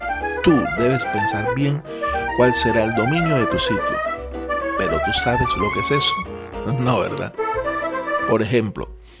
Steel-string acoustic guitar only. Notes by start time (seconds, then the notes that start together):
0.08 A3 D4 A4
0.20 E3 B3 D4 G#4
0.48 E3 B3 D4 G#4
0.75 E3 G3 C4 E4 A4
1.03 E3 G3 C4 E4 A4
1.18 C4 E4 A4
1.31 E3 G3 C4 E4 A4
1.59 E3 G3 C4 E4 A4
1.86 C3 G3 A#3 E4 G4
2.13 C3 G3 A#3 E4 G4
2.28 A#3 E4 G4
2.40 C3 G3 A#3 E4 G4
2.68 C3 G3 A#3 E4 G4
2.95 F3 C4 E4 A4
3.22 F3 C4 E4 A4
3.37 C4 E4 A4
3.50 F3 C4 E4 A4
3.77 F3 C4 E4 A4
4.05 E3 B3 D4 G4
4.33 E3 B3 D4 G4
4.49 B3 D4 G4
4.60 E3 G3 C#4 E4 A4
4.87 E3 G3 C#4 E4 A4
5.15 D3 F#3 A3 C#4 F#4
5.42 D3 F#3 A3 C#4 F#4
5.59 A3 C#4 F#4
5.71 D3 F#3 A3 C#4 F#4
5.98 D3 F#3 A3 C#4 F#4
6.25 F3 G#3 D4 F4 A#4
6.53 F3 G#3 D4 F4 A#4
6.68 D4 F4 A#4
6.81 F3 G#3 D4 F4 A#4
7.07 F3 G#3 D4 F4 A#4
7.37 E3 G3 C4 E4 A4
7.63 E3 G3 C4 E4 A4
7.79 C4 E4 A4
7.91 E3 G3 C4 E4 A4
8.18 E3 G3 C4 E4 A4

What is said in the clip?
Tú debes pensar bien cuál será el dominio de tu sitio. Pero tú sabes lo que es eso. No, ¿verdad? Por ejemplo,